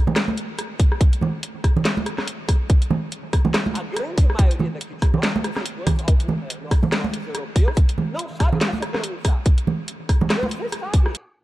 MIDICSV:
0, 0, Header, 1, 2, 480
1, 0, Start_track
1, 0, Tempo, 422535
1, 1145, Time_signature, 4, 2, 24, 8
1, 12689, End_track
2, 0, Start_track
2, 0, Title_t, "Drums"
2, 81, Note_on_c, 9, 64, 96
2, 87, Note_on_c, 9, 63, 76
2, 184, Note_on_c, 9, 37, 80
2, 184, Note_on_c, 9, 38, 124
2, 184, Note_on_c, 9, 42, 85
2, 195, Note_off_c, 9, 64, 0
2, 200, Note_off_c, 9, 63, 0
2, 298, Note_off_c, 9, 37, 0
2, 298, Note_off_c, 9, 38, 0
2, 298, Note_off_c, 9, 42, 0
2, 318, Note_on_c, 9, 63, 95
2, 426, Note_on_c, 9, 42, 53
2, 431, Note_off_c, 9, 63, 0
2, 539, Note_off_c, 9, 42, 0
2, 666, Note_on_c, 9, 37, 50
2, 666, Note_on_c, 9, 42, 83
2, 779, Note_off_c, 9, 37, 0
2, 779, Note_off_c, 9, 42, 0
2, 904, Note_on_c, 9, 36, 109
2, 904, Note_on_c, 9, 46, 97
2, 1017, Note_off_c, 9, 36, 0
2, 1018, Note_off_c, 9, 46, 0
2, 1043, Note_on_c, 9, 37, 50
2, 1144, Note_on_c, 9, 36, 127
2, 1145, Note_on_c, 9, 42, 85
2, 1156, Note_off_c, 9, 37, 0
2, 1257, Note_off_c, 9, 36, 0
2, 1258, Note_off_c, 9, 42, 0
2, 1283, Note_on_c, 9, 42, 53
2, 1379, Note_on_c, 9, 63, 71
2, 1391, Note_on_c, 9, 64, 90
2, 1397, Note_off_c, 9, 42, 0
2, 1493, Note_off_c, 9, 63, 0
2, 1505, Note_off_c, 9, 64, 0
2, 1625, Note_on_c, 9, 42, 79
2, 1738, Note_off_c, 9, 42, 0
2, 1863, Note_on_c, 9, 36, 63
2, 1865, Note_on_c, 9, 37, 50
2, 1865, Note_on_c, 9, 46, 63
2, 1977, Note_off_c, 9, 36, 0
2, 1978, Note_off_c, 9, 37, 0
2, 1978, Note_off_c, 9, 46, 0
2, 2005, Note_on_c, 9, 64, 92
2, 2105, Note_on_c, 9, 38, 127
2, 2105, Note_on_c, 9, 42, 84
2, 2119, Note_off_c, 9, 64, 0
2, 2218, Note_off_c, 9, 38, 0
2, 2218, Note_off_c, 9, 42, 0
2, 2240, Note_on_c, 9, 63, 98
2, 2343, Note_on_c, 9, 37, 49
2, 2343, Note_on_c, 9, 42, 55
2, 2354, Note_off_c, 9, 63, 0
2, 2457, Note_off_c, 9, 37, 0
2, 2457, Note_off_c, 9, 42, 0
2, 2481, Note_on_c, 9, 37, 52
2, 2481, Note_on_c, 9, 38, 40
2, 2585, Note_on_c, 9, 42, 84
2, 2595, Note_off_c, 9, 37, 0
2, 2595, Note_off_c, 9, 38, 0
2, 2698, Note_off_c, 9, 42, 0
2, 2824, Note_on_c, 9, 36, 68
2, 2824, Note_on_c, 9, 37, 51
2, 2824, Note_on_c, 9, 46, 94
2, 2937, Note_off_c, 9, 36, 0
2, 2938, Note_off_c, 9, 37, 0
2, 2938, Note_off_c, 9, 46, 0
2, 3063, Note_on_c, 9, 42, 81
2, 3064, Note_on_c, 9, 36, 127
2, 3177, Note_off_c, 9, 36, 0
2, 3177, Note_off_c, 9, 42, 0
2, 3201, Note_on_c, 9, 42, 55
2, 3300, Note_on_c, 9, 64, 90
2, 3304, Note_on_c, 9, 63, 74
2, 3315, Note_off_c, 9, 42, 0
2, 3413, Note_off_c, 9, 64, 0
2, 3417, Note_off_c, 9, 63, 0
2, 3544, Note_on_c, 9, 42, 76
2, 3658, Note_off_c, 9, 42, 0
2, 3784, Note_on_c, 9, 36, 65
2, 3784, Note_on_c, 9, 37, 54
2, 3784, Note_on_c, 9, 46, 64
2, 3898, Note_off_c, 9, 36, 0
2, 3898, Note_off_c, 9, 37, 0
2, 3898, Note_off_c, 9, 46, 0
2, 3916, Note_on_c, 9, 64, 97
2, 3921, Note_on_c, 9, 63, 87
2, 4024, Note_on_c, 9, 37, 80
2, 4024, Note_on_c, 9, 38, 127
2, 4024, Note_on_c, 9, 42, 86
2, 4030, Note_off_c, 9, 64, 0
2, 4035, Note_off_c, 9, 63, 0
2, 4137, Note_off_c, 9, 37, 0
2, 4137, Note_off_c, 9, 38, 0
2, 4137, Note_off_c, 9, 42, 0
2, 4160, Note_on_c, 9, 63, 95
2, 4264, Note_on_c, 9, 42, 51
2, 4274, Note_off_c, 9, 63, 0
2, 4377, Note_off_c, 9, 42, 0
2, 4504, Note_on_c, 9, 37, 51
2, 4504, Note_on_c, 9, 42, 83
2, 4618, Note_off_c, 9, 37, 0
2, 4618, Note_off_c, 9, 42, 0
2, 4744, Note_on_c, 9, 36, 118
2, 4744, Note_on_c, 9, 46, 90
2, 4858, Note_off_c, 9, 36, 0
2, 4858, Note_off_c, 9, 46, 0
2, 4882, Note_on_c, 9, 37, 53
2, 4985, Note_on_c, 9, 36, 125
2, 4985, Note_on_c, 9, 42, 80
2, 4996, Note_off_c, 9, 37, 0
2, 5098, Note_off_c, 9, 36, 0
2, 5099, Note_off_c, 9, 42, 0
2, 5122, Note_on_c, 9, 42, 51
2, 5219, Note_on_c, 9, 63, 70
2, 5227, Note_on_c, 9, 64, 85
2, 5236, Note_off_c, 9, 42, 0
2, 5333, Note_off_c, 9, 63, 0
2, 5340, Note_off_c, 9, 64, 0
2, 5464, Note_on_c, 9, 42, 73
2, 5578, Note_off_c, 9, 42, 0
2, 5704, Note_on_c, 9, 37, 55
2, 5704, Note_on_c, 9, 46, 62
2, 5705, Note_on_c, 9, 36, 62
2, 5818, Note_off_c, 9, 36, 0
2, 5818, Note_off_c, 9, 37, 0
2, 5818, Note_off_c, 9, 46, 0
2, 5837, Note_on_c, 9, 64, 96
2, 5945, Note_on_c, 9, 38, 126
2, 5945, Note_on_c, 9, 42, 79
2, 5951, Note_off_c, 9, 64, 0
2, 6058, Note_off_c, 9, 38, 0
2, 6058, Note_off_c, 9, 42, 0
2, 6085, Note_on_c, 9, 63, 104
2, 6184, Note_on_c, 9, 37, 54
2, 6184, Note_on_c, 9, 42, 51
2, 6199, Note_off_c, 9, 63, 0
2, 6297, Note_off_c, 9, 37, 0
2, 6297, Note_off_c, 9, 42, 0
2, 6322, Note_on_c, 9, 37, 55
2, 6322, Note_on_c, 9, 38, 38
2, 6425, Note_on_c, 9, 42, 77
2, 6436, Note_off_c, 9, 37, 0
2, 6436, Note_off_c, 9, 38, 0
2, 6538, Note_off_c, 9, 42, 0
2, 6665, Note_on_c, 9, 36, 68
2, 6665, Note_on_c, 9, 37, 54
2, 6665, Note_on_c, 9, 46, 92
2, 6665, Note_on_c, 9, 64, 92
2, 6778, Note_off_c, 9, 36, 0
2, 6778, Note_off_c, 9, 37, 0
2, 6778, Note_off_c, 9, 46, 0
2, 6778, Note_off_c, 9, 64, 0
2, 6802, Note_on_c, 9, 42, 37
2, 6905, Note_off_c, 9, 42, 0
2, 6905, Note_on_c, 9, 36, 118
2, 6905, Note_on_c, 9, 42, 77
2, 7019, Note_off_c, 9, 36, 0
2, 7019, Note_off_c, 9, 42, 0
2, 7043, Note_on_c, 9, 42, 52
2, 7137, Note_on_c, 9, 63, 69
2, 7143, Note_on_c, 9, 64, 83
2, 7156, Note_off_c, 9, 42, 0
2, 7250, Note_off_c, 9, 63, 0
2, 7256, Note_off_c, 9, 64, 0
2, 7385, Note_on_c, 9, 42, 75
2, 7499, Note_off_c, 9, 42, 0
2, 7625, Note_on_c, 9, 36, 63
2, 7626, Note_on_c, 9, 37, 57
2, 7626, Note_on_c, 9, 46, 62
2, 7739, Note_off_c, 9, 36, 0
2, 7739, Note_off_c, 9, 37, 0
2, 7739, Note_off_c, 9, 46, 0
2, 7756, Note_on_c, 9, 63, 90
2, 7766, Note_on_c, 9, 64, 88
2, 7866, Note_on_c, 9, 37, 84
2, 7866, Note_on_c, 9, 38, 122
2, 7866, Note_on_c, 9, 42, 76
2, 7870, Note_off_c, 9, 63, 0
2, 7880, Note_off_c, 9, 64, 0
2, 7979, Note_off_c, 9, 37, 0
2, 7979, Note_off_c, 9, 38, 0
2, 7979, Note_off_c, 9, 42, 0
2, 8000, Note_on_c, 9, 63, 99
2, 8106, Note_on_c, 9, 42, 51
2, 8114, Note_off_c, 9, 63, 0
2, 8219, Note_off_c, 9, 42, 0
2, 8345, Note_on_c, 9, 37, 54
2, 8345, Note_on_c, 9, 42, 76
2, 8459, Note_off_c, 9, 37, 0
2, 8459, Note_off_c, 9, 42, 0
2, 8585, Note_on_c, 9, 36, 111
2, 8586, Note_on_c, 9, 46, 88
2, 8699, Note_off_c, 9, 36, 0
2, 8699, Note_off_c, 9, 46, 0
2, 8723, Note_on_c, 9, 37, 56
2, 8825, Note_on_c, 9, 36, 113
2, 8826, Note_on_c, 9, 42, 76
2, 8836, Note_off_c, 9, 37, 0
2, 8939, Note_off_c, 9, 36, 0
2, 8939, Note_off_c, 9, 42, 0
2, 8963, Note_on_c, 9, 42, 51
2, 9062, Note_on_c, 9, 64, 72
2, 9067, Note_on_c, 9, 63, 66
2, 9076, Note_off_c, 9, 42, 0
2, 9176, Note_off_c, 9, 64, 0
2, 9181, Note_off_c, 9, 63, 0
2, 9305, Note_on_c, 9, 42, 74
2, 9419, Note_off_c, 9, 42, 0
2, 9544, Note_on_c, 9, 37, 56
2, 9544, Note_on_c, 9, 46, 62
2, 9545, Note_on_c, 9, 36, 59
2, 9657, Note_off_c, 9, 37, 0
2, 9657, Note_off_c, 9, 46, 0
2, 9659, Note_off_c, 9, 36, 0
2, 9685, Note_on_c, 9, 64, 87
2, 9784, Note_on_c, 9, 38, 118
2, 9784, Note_on_c, 9, 42, 79
2, 9799, Note_off_c, 9, 64, 0
2, 9898, Note_off_c, 9, 38, 0
2, 9898, Note_off_c, 9, 42, 0
2, 9920, Note_on_c, 9, 63, 83
2, 10025, Note_on_c, 9, 37, 55
2, 10025, Note_on_c, 9, 42, 50
2, 10033, Note_off_c, 9, 63, 0
2, 10138, Note_off_c, 9, 37, 0
2, 10138, Note_off_c, 9, 42, 0
2, 10162, Note_on_c, 9, 37, 55
2, 10162, Note_on_c, 9, 38, 37
2, 10264, Note_on_c, 9, 42, 77
2, 10275, Note_off_c, 9, 37, 0
2, 10275, Note_off_c, 9, 38, 0
2, 10378, Note_off_c, 9, 42, 0
2, 10504, Note_on_c, 9, 37, 57
2, 10504, Note_on_c, 9, 46, 95
2, 10505, Note_on_c, 9, 36, 64
2, 10618, Note_off_c, 9, 37, 0
2, 10618, Note_off_c, 9, 46, 0
2, 10619, Note_off_c, 9, 36, 0
2, 10743, Note_on_c, 9, 42, 76
2, 10745, Note_on_c, 9, 36, 116
2, 10857, Note_off_c, 9, 42, 0
2, 10858, Note_off_c, 9, 36, 0
2, 10881, Note_on_c, 9, 42, 52
2, 10988, Note_on_c, 9, 64, 77
2, 10991, Note_on_c, 9, 63, 60
2, 10995, Note_off_c, 9, 42, 0
2, 11101, Note_off_c, 9, 64, 0
2, 11104, Note_off_c, 9, 63, 0
2, 11223, Note_on_c, 9, 42, 75
2, 11337, Note_off_c, 9, 42, 0
2, 11464, Note_on_c, 9, 36, 59
2, 11464, Note_on_c, 9, 37, 55
2, 11464, Note_on_c, 9, 46, 64
2, 11578, Note_off_c, 9, 36, 0
2, 11578, Note_off_c, 9, 37, 0
2, 11578, Note_off_c, 9, 46, 0
2, 11600, Note_on_c, 9, 63, 77
2, 11603, Note_on_c, 9, 64, 97
2, 11704, Note_on_c, 9, 37, 86
2, 11704, Note_on_c, 9, 38, 116
2, 11704, Note_on_c, 9, 42, 80
2, 11714, Note_off_c, 9, 63, 0
2, 11717, Note_off_c, 9, 64, 0
2, 11817, Note_off_c, 9, 37, 0
2, 11817, Note_off_c, 9, 38, 0
2, 11817, Note_off_c, 9, 42, 0
2, 11848, Note_on_c, 9, 63, 97
2, 11943, Note_on_c, 9, 42, 51
2, 11961, Note_off_c, 9, 63, 0
2, 12057, Note_off_c, 9, 42, 0
2, 12183, Note_on_c, 9, 37, 54
2, 12183, Note_on_c, 9, 42, 79
2, 12296, Note_off_c, 9, 37, 0
2, 12296, Note_off_c, 9, 42, 0
2, 12423, Note_on_c, 9, 46, 97
2, 12424, Note_on_c, 9, 36, 103
2, 12537, Note_off_c, 9, 46, 0
2, 12538, Note_off_c, 9, 36, 0
2, 12562, Note_on_c, 9, 37, 55
2, 12675, Note_off_c, 9, 37, 0
2, 12689, End_track
0, 0, End_of_file